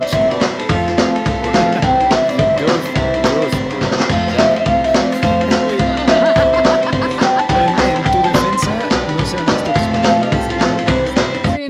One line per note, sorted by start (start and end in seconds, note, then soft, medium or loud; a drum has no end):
0.00 0.10 G3 soft
0.00 0.12 C4 medium
0.00 0.12 E4 soft
0.00 0.12 C5 medium
0.00 0.12 D5 medium
0.00 muted upright bass stroke medium
0.00 ride medium
0.12 0.45 G1 medium
0.12 0.30 G3 medium
0.12 0.30 C4 medium
0.12 0.29 E4 medium
0.12 0.28 C5 medium
0.12 0.30 E5 loud
0.12 kick loud
0.12 ride medium
0.29 0.39 G3 soft
0.29 0.40 C4 soft
0.29 0.40 E4 soft
0.29 0.40 C5 soft
0.29 0.40 D5 medium
0.29 ride medium
0.39 0.58 C3 medium
0.39 0.58 E3 medium
0.39 0.59 G3 medium
0.39 0.59 C4 medium
0.39 0.58 E4 medium
0.39 0.58 C5 medium
0.39 0.57 C5 medium
0.39 snare loud
0.39 ride medium
0.58 0.69 G3 soft
0.58 0.69 C4 soft
0.58 0.69 E4 medium
0.58 0.69 A4 medium
0.58 0.69 C5 medium
0.58 muted upright bass stroke medium
0.58 ride medium
0.69 1.02 F2 medium
0.69 0.87 F3 medium
0.69 0.87 A3 medium
0.69 0.88 C4 medium
0.69 1.24 F4 loud
0.69 0.87 F4 medium
0.69 0.85 A4 loud
0.69 kick loud
0.69 ride medium
0.86 0.97 C4 soft
0.86 0.98 F4 soft
0.86 0.97 A4 medium
0.86 snare soft
0.86 ride medium
0.97 1.16 F3 medium
0.97 1.16 A3 medium
0.97 1.16 C4 medium
0.97 1.16 F4 medium
0.97 1.14 A4 medium
0.97 snare loud
0.97 ride medium
1.15 1.25 C4 soft
1.15 1.26 F4 medium
1.15 1.26 A4 medium
1.15 muted upright bass stroke medium
1.15 ride medium
1.25 1.58 C2 medium
1.25 1.44 A3 medium
1.25 1.44 C4 medium
1.25 1.43 F4 medium
1.25 1.42 A4 medium
1.25 kick loud
1.25 ride medium
1.43 1.53 C4 medium
1.43 1.54 F4 medium
1.43 1.54 A4 medium
1.43 ride medium
1.53 1.72 F3 medium
1.53 1.72 A3 medium
1.53 1.72 C4 medium
1.53 1.72 F4 medium
1.53 1.71 A4 loud
1.53 snare loud
1.53 ride medium
1.72 1.82 C4 medium
1.72 1.83 F4 medium
1.72 1.82 A4 medium
1.72 muted upright bass stroke medium
1.72 ride medium
1.82 2.15 C2 medium
1.82 2.00 C3 medium
1.82 2.01 E3 medium
1.82 2.01 G3 medium
1.82 2.01 C4 medium
1.82 2.00 E4 medium
1.82 1.98 C5 loud
1.82 2.11 G5 loud
1.82 kick loud
1.82 ride medium
2.00 2.11 G3 medium
2.00 2.11 C4 medium
2.00 2.11 E4 medium
2.00 2.10 C5 medium
2.00 ride medium
2.11 2.29 C3 medium
2.11 2.29 E3 medium
2.11 2.30 G3 medium
2.11 2.29 C4 medium
2.11 2.28 E4 loud
2.11 2.27 C5 medium
2.11 2.29 E5 medium
2.11 snare loud
2.11 ride medium
2.28 2.37 G3 soft
2.28 2.39 C4 medium
2.28 2.40 E4 medium
2.28 2.39 C5 medium
2.28 2.37 D5 medium
2.28 muted upright bass stroke medium
2.28 ride medium
2.38 2.72 G1 medium
2.38 2.57 G3 medium
2.38 2.57 C4 medium
2.38 2.56 E4 medium
2.38 2.55 C5 medium
2.38 2.55 E5 medium
2.38 kick loud
2.38 ride medium
2.56 2.67 G3 soft
2.56 2.67 C4 soft
2.56 2.68 E4 medium
2.56 2.67 C5 medium
2.56 2.67 D5 medium
2.56 ride medium
2.67 2.86 C3 medium
2.67 2.86 E3 medium
2.67 2.86 G3 medium
2.67 2.86 C4 medium
2.67 2.85 E4 medium
2.67 2.84 C5 loud
2.67 2.84 C5 medium
2.67 snare loud
2.67 ride medium
2.84 2.96 C4 soft
2.84 2.96 E4 soft
2.84 2.95 A4 medium
2.84 2.95 C5 medium
2.84 muted upright bass stroke medium
2.84 ride medium
2.88 2.96 G3 soft
2.94 3.28 C2 medium
2.94 3.14 C3 medium
2.94 3.14 E3 medium
2.94 3.15 G3 medium
2.94 3.15 C4 medium
2.94 3.50 E4 loud
2.94 kick loud
2.94 ride medium
2.98 3.14 E4 medium
2.98 3.13 C5 medium
3.14 3.24 G3 soft
3.14 3.25 C4 medium
3.14 3.25 E4 medium
3.14 3.24 C5 medium
3.14 ride medium
3.24 3.42 C3 medium
3.24 3.43 E3 medium
3.24 3.43 G3 medium
3.24 3.43 C4 medium
3.24 3.42 E4 medium
3.24 3.41 C5 loud
3.24 snare loud
3.24 ride medium
3.42 3.51 G3 medium
3.42 3.52 C4 medium
3.42 3.53 E4 medium
3.42 3.52 C5 medium
3.42 muted upright bass stroke medium
3.42 ride medium
3.52 3.85 G1 medium
3.52 3.71 G3 medium
3.52 3.71 C4 medium
3.52 3.71 E4 medium
3.52 3.70 C5 medium
3.52 kick loud
3.52 ride medium
3.70 3.80 G3 soft
3.70 3.81 C4 medium
3.70 3.82 E4 medium
3.70 3.81 C5 medium
3.70 ride medium
3.81 3.99 C3 medium
3.81 3.99 E3 medium
3.81 3.99 G3 medium
3.81 4.00 C4 medium
3.81 3.99 E4 medium
3.81 3.98 C5 medium
3.81 kick medium
3.81 snare medium
3.91 snare medium
3.99 4.10 G3 soft
3.99 4.10 C4 medium
3.99 4.10 E4 medium
3.99 4.09 C5 medium
3.99 muted upright bass stroke medium
3.99 snare loud
4.09 4.42 F2 medium
4.09 4.28 F3 medium
4.09 4.28 A3 medium
4.09 4.28 C4 loud
4.09 4.28 F4 loud
4.09 4.26 C5 loud
4.09 kick loud
4.09 crash medium
4.09 ride medium
4.27 4.39 C4 medium
4.27 4.38 F4 medium
4.27 4.38 C5 medium
4.27 snare soft
4.27 ride medium
4.37 4.56 F3 medium
4.37 4.57 A3 medium
4.37 4.57 C4 medium
4.37 4.57 F4 medium
4.37 4.56 C5 medium
4.37 4.54 E5 loud
4.37 snare loud
4.37 ride medium
4.55 4.67 F4 soft
4.55 4.67 C5 medium
4.55 4.83 F5 loud
4.55 muted upright bass stroke medium
4.55 ride medium
4.59 4.65 C4 soft
4.65 4.99 C2 medium
4.65 4.84 A3 medium
4.65 4.84 C4 medium
4.65 4.85 F4 medium
4.65 4.83 C5 medium
4.65 kick loud
4.65 ride medium
4.84 4.95 C4 soft
4.84 4.95 F4 medium
4.84 4.94 C5 medium
4.84 4.94 E5 medium
4.84 ride medium
4.94 5.13 F3 medium
4.94 5.13 A3 medium
4.94 5.13 C4 medium
4.94 5.13 F4 medium
4.94 5.11 C5 medium
4.94 5.12 D5 medium
4.94 snare loud
4.94 ride medium
5.12 5.22 C4 soft
5.12 5.23 F4 medium
5.12 5.21 C5 medium
5.12 5.22 C5 medium
5.12 muted upright bass stroke medium
5.12 ride medium
5.22 5.55 F2 medium
5.22 5.40 F3 medium
5.22 5.41 A3 loud
5.22 5.41 C4 medium
5.22 5.41 F4 medium
5.22 5.77 C5 loud
5.22 5.39 C5 loud
5.22 kick loud
5.22 ride medium
5.40 5.50 C4 soft
5.40 5.50 F4 medium
5.40 5.51 C5 medium
5.40 ride medium
5.50 5.69 F3 medium
5.50 5.69 A3 medium
5.50 5.69 C4 medium
5.50 5.69 F4 loud
5.50 5.67 C5 medium
5.50 snare loud
5.50 ride medium
5.69 5.78 C4 medium
5.69 5.78 F4 medium
5.69 5.79 C5 medium
5.69 muted upright bass stroke medium
5.69 ride medium
5.77 6.12 C2 medium
5.77 5.97 A3 medium
5.77 5.97 C4 medium
5.77 5.97 F4 medium
5.77 5.95 C5 medium
5.77 kick loud
5.77 ride medium
5.96 6.07 C4 medium
5.96 6.08 F4 medium
5.96 6.07 C5 medium
5.96 ride medium
6.07 6.26 F3 medium
6.07 6.26 A3 medium
6.07 6.26 C4 medium
6.07 6.25 F4 medium
6.07 6.23 C5 medium
6.07 6.63 E5 loud
6.07 snare loud
6.07 ride medium
6.25 6.36 C4 soft
6.25 6.36 F4 medium
6.25 6.35 C5 medium
6.25 muted upright bass stroke medium
6.25 ride medium
6.35 6.68 C2 medium
6.35 6.54 C3 medium
6.35 6.54 E3 medium
6.35 6.54 G3 medium
6.35 6.54 C4 medium
6.35 6.53 E4 loud
6.35 6.52 C5 loud
6.35 kick loud
6.35 ride medium
6.53 6.63 G3 medium
6.53 6.64 C4 medium
6.53 6.64 E4 medium
6.53 6.64 C5 medium
6.53 ride medium
6.63 6.82 C3 medium
6.63 6.82 E3 medium
6.63 6.82 G3 medium
6.63 6.82 C4 medium
6.63 6.81 E4 loud
6.63 6.80 C5 loud
6.63 6.82 E5 medium
6.63 snare loud
6.63 ride medium
6.81 6.91 G3 soft
6.81 6.92 C4 medium
6.81 6.93 E4 medium
6.81 6.92 C5 medium
6.81 muted upright bass stroke medium
6.81 ride medium
6.92 7.25 G1 medium
6.92 7.10 G3 medium
6.92 7.11 C4 medium
6.92 7.10 E4 medium
6.92 7.10 C5 loud
6.92 7.09 C5 medium
6.92 kick loud
6.92 ride medium
7.10 7.20 G3 medium
7.10 7.21 C4 soft
7.10 7.21 E4 medium
7.10 7.21 C5 medium
7.10 ride medium
7.20 7.39 C3 medium
7.20 7.39 E3 medium
7.20 7.39 G3 medium
7.20 7.39 C4 medium
7.20 7.38 E4 medium
7.20 7.37 C5 medium
7.20 7.38 G5 loud
7.20 snare loud
7.20 ride medium
7.38 7.48 G3 soft
7.38 7.49 C4 soft
7.38 7.49 E4 medium
7.38 7.49 C5 medium
7.38 7.48 A5 medium
7.38 muted upright bass stroke medium
7.38 ride medium
7.49 7.62 C2 loud
7.49 7.67 C3 medium
7.49 7.67 E3 medium
7.49 7.68 G3 medium
7.49 7.67 C4 medium
7.49 7.66 E4 medium
7.49 7.65 C5 loud
7.49 7.66 G5 loud
7.49 kick loud
7.49 ride medium
7.66 7.77 G3 soft
7.66 7.77 C4 medium
7.66 7.78 E4 medium
7.66 7.77 C5 medium
7.66 7.78 A5 medium
7.66 muted upright bass stroke medium
7.66 ride medium
7.77 7.93 C2 medium
7.77 7.95 C3 medium
7.77 7.96 E3 medium
7.77 7.96 G3 medium
7.77 7.95 C4 medium
7.77 7.95 E4 medium
7.77 7.93 C5 loud
7.77 7.96 G5 loud
7.77 snare loud
7.77 ride medium
7.94 8.03 G3 soft
7.94 8.04 C4 soft
7.94 8.05 E4 medium
7.94 8.05 C5 medium
7.94 8.05 A5 loud
7.94 muted upright bass stroke medium
7.94 ride medium
8.04 8.21 B1 medium
8.04 8.23 G3 medium
8.04 8.24 C4 medium
8.04 8.23 E4 medium
8.04 8.22 C5 medium
8.04 8.23 G5 loud
8.04 kick loud
8.04 ride medium
8.23 8.33 G3 soft
8.23 8.33 C4 medium
8.23 8.34 E4 medium
8.23 8.34 C5 medium
8.23 8.34 A5 medium
8.23 muted upright bass stroke medium
8.23 ride medium
8.33 8.50 A1 medium
8.33 8.52 C3 medium
8.33 8.52 E3 medium
8.33 8.52 G3 medium
8.33 8.52 C4 medium
8.33 8.51 E4 medium
8.33 8.50 C5 medium
8.33 8.62 C6 loud
8.33 kick medium
8.33 snare loud
8.33 ride medium
8.51 8.61 G3 soft
8.51 8.62 C4 soft
8.51 8.62 E4 soft
8.51 8.62 C5 medium
8.51 muted upright bass stroke medium
8.51 ride medium
8.62 8.75 G1 medium
8.62 8.80 G3 medium
8.62 8.81 D4 medium
8.62 8.80 G4 medium
8.62 8.78 B4 medium
8.62 kick loud
8.62 ride medium
8.79 8.90 D4 medium
8.79 8.91 G4 medium
8.79 8.90 B4 medium
8.79 muted upright bass stroke medium
8.79 ride medium
8.90 9.06 B1 medium
8.90 9.08 G3 loud
8.90 9.09 D4 loud
8.90 9.09 G4 loud
8.90 9.07 B4 loud
8.90 snare loud
8.90 ride medium
9.08 9.18 D4 soft
9.08 9.19 G4 medium
9.08 9.19 B4 medium
9.08 muted upright bass stroke medium
9.08 ride medium
9.18 9.35 A1 medium
9.18 9.36 G3 medium
9.18 9.37 D4 medium
9.18 9.37 G4 medium
9.18 9.35 B4 medium
9.18 kick loud
9.18 ride medium
9.36 9.46 D4 medium
9.36 9.47 G4 soft
9.36 9.47 B4 medium
9.36 muted upright bass stroke medium
9.36 ride medium
9.46 9.63 G1 medium
9.46 9.65 G3 medium
9.46 9.65 D4 medium
9.46 9.65 G4 medium
9.46 9.63 B4 medium
9.46 9.65 D#5 loud
9.46 snare loud
9.46 ride medium
9.64 9.75 D4 soft
9.64 9.75 G4 soft
9.64 9.75 B4 medium
9.64 10.02 F5 loud
9.64 muted upright bass stroke medium
9.64 ride medium
9.74 10.08 F1 medium
9.74 9.93 F3 medium
9.74 9.93 A3 medium
9.74 9.93 C4 medium
9.74 9.92 F4 loud
9.74 9.90 A4 medium
9.74 kick loud
9.74 ride medium
9.91 10.02 C4 soft
9.91 10.03 F4 medium
9.91 10.03 A4 medium
9.91 snare soft
9.91 ride medium
10.02 10.21 F3 medium
10.02 10.22 A3 medium
10.02 10.22 C4 loud
10.02 10.21 F4 loud
10.02 10.19 A4 loud
10.02 10.21 F5 medium
10.02 snare loud
10.02 ride medium
10.20 10.30 C4 soft
10.20 10.31 F4 medium
10.20 10.31 A4 medium
10.20 10.31 D#5 medium
10.20 muted upright bass stroke medium
10.20 ride medium
10.30 10.65 C2 medium
10.30 10.49 A3 medium
10.30 10.50 C4 medium
10.30 10.49 F4 medium
10.30 10.49 G4 medium
10.30 10.48 A4 medium
10.30 kick loud
10.30 ride medium
10.49 10.59 C4 soft
10.49 10.87 F4 loud
10.49 10.59 F4 medium
10.49 10.60 A4 medium
10.49 ride medium
10.58 10.77 F3 medium
10.58 10.78 A3 medium
10.58 10.78 C4 medium
10.58 10.77 F4 medium
10.58 10.75 A4 medium
10.58 snare loud
10.58 ride medium
10.76 10.86 C4 soft
10.76 10.88 F4 medium
10.76 10.87 A4 medium
10.76 muted upright bass stroke medium
10.76 ride medium
10.86 11.21 C2 medium
10.86 11.05 C3 medium
10.86 11.06 E3 medium
10.86 11.06 G3 loud
10.86 11.06 C4 loud
10.86 11.05 E4 loud
10.86 11.04 C5 loud
10.86 kick loud
10.86 ride medium
11.05 11.15 G3 medium
11.05 11.15 C4 medium
11.05 11.16 E4 medium
11.05 11.16 C5 medium
11.05 ride medium
11.16 11.34 C3 loud
11.16 11.34 E3 loud
11.16 11.35 G3 loud
11.16 11.33 C4 loud
11.16 11.33 E4 loud
11.16 11.31 C5 loud
11.16 snare loud
11.16 ride medium
11.33 11.43 G3 medium
11.33 11.44 C4 medium
11.33 11.44 E4 medium
11.33 11.44 C5 medium
11.33 muted upright bass stroke medium
11.33 ride medium
11.43 11.58 F2 loud
11.43 11.58 A3 medium
11.43 11.58 C4 medium
11.43 11.58 F4 medium
11.43 11.58 C5 medium
11.43 kick loud
11.43 ride medium